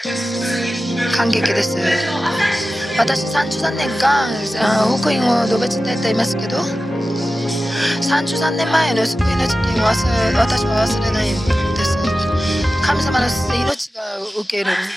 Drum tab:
CC |----------------|----------------|----------------|----------------|
SD |----------------|----------------|----------------|----------------|
FT |----------------|----------------|----------------|----------------|
BD |----------------|----------------|----------------|----------------|

CC |x---------------|----------------|
SD |----o-------o---|----o-------o---|
FT |o--o--o-o----o--|o--o--o-o----o--|
BD |o-----o-o-------|o-------o-------|